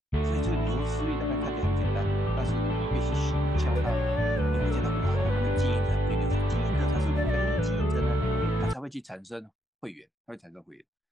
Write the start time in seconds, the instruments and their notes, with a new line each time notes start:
0.13 picked electric bass D2, overdriven electric guitar D3 A3 D4 F#4, clean electric guitar A3 F#4
0.35 clean electric guitar D4
0.45 picked electric bass A1
0.56 clean electric guitar E4
0.67 clean electric guitar F#4
0.77 overdriven electric guitar A3 D4 F#4, clean electric guitar D4
0.99 overdriven electric guitar D3 A3 D4 F#4, clean electric guitar F#4
1.20 clean electric guitar D4
1.42 overdriven electric guitar D3 A3 D4 F#4, clean electric guitar F#4
1.63 picked electric bass F#1, clean electric guitar D4
1.84 picked electric bass G1, overdriven electric guitar G3 A3 D4 G4 B4, clean electric guitar B3 A4
2.06 picked electric bass G1, clean electric guitar D4
2.27 picked electric bass A1, clean electric guitar G4
2.37 clean electric guitar A4
2.48 picked electric bass A1, clean electric guitar D4, overdriven electric guitar D4 G4 B4
2.70 overdriven electric guitar A3 D4 G4 B4, clean electric guitar A4
2.91 picked electric bass B1, clean electric guitar D4
3.12 picked electric bass C#2, overdriven electric guitar A3 D4 G4 B4, clean electric guitar A4
3.33 picked electric bass C#2, clean electric guitar D4
3.54 picked electric bass D2, overdriven electric guitar D3 F#3 A3 D4 F#4, clean electric guitar F#3
3.75 clean electric guitar D4, shakuhachi B4
3.85 picked electric bass B1, overdriven electric guitar A3 D4 F#4, shakuhachi D5
3.90 shakuhachi C#5
3.98 clean electric guitar G4
4.08 clean electric guitar A4
4.17 picked electric bass A1, clean electric guitar A3, shakuhachi D5
4.39 picked electric bass D2, clean electric guitar A4, shakuhachi B4
4.59 picked electric bass B1, overdriven electric guitar F#3 A3 D4 F#4, clean electric guitar D4
4.71 shakuhachi A4
4.81 picked electric bass A1, overdriven electric guitar F#3 A3 D4 F#4, clean electric guitar A3, shakuhachi A4
5.02 picked electric bass F#1, overdriven electric guitar F#3 A3 D4 F#4, clean electric guitar D4
5.15 shakuhachi C#5
5.24 picked electric bass G1, overdriven electric guitar G3 A3 D4 G4 B4, clean electric guitar B3, shakuhachi C#5
5.30 shakuhachi B4
5.46 clean electric guitar D4
5.56 picked electric bass F#1, overdriven electric guitar D4 G4 B4
5.68 clean electric guitar A4
5.89 picked electric bass G1, clean electric guitar B3
6.10 picked electric bass A1, clean electric guitar A4
6.31 picked electric bass G1, overdriven electric guitar A3 D4 G4 B4, clean electric guitar D4
6.52 picked electric bass A1, overdriven electric guitar A3 D4 G4 B4, clean electric guitar B3
6.73 picked electric bass C#2, overdriven electric guitar A3 D4 G4 B4, clean electric guitar D4
6.94 picked electric bass D2, overdriven electric guitar D3 F#3 A3 D4 A4, clean electric guitar F#3
7.16 clean electric guitar D4, shakuhachi D5
7.25 picked electric bass B1, overdriven electric guitar A3 D4 A4, shakuhachi E5
7.30 shakuhachi D5
7.37 clean electric guitar G4
7.47 clean electric guitar A4
7.58 picked electric bass A1, clean electric guitar A3, shakuhachi B4
7.79 picked electric bass D2, shakuhachi G#4, clean electric guitar A4
7.95 shakuhachi A4
8.00 picked electric bass C#2, overdriven electric guitar F#3 A3 D4 A4, clean electric guitar D4
8.21 picked electric bass B1, overdriven electric guitar F#3 A3 D4 A4, clean electric guitar A3
8.42 picked electric bass A1, clean electric guitar E3, overdriven electric guitar A3 B3 E4 A4
8.64 picked electric bass A1, clean electric guitar E3, overdriven electric guitar A3 B3 E4 A4, shakuhachi A4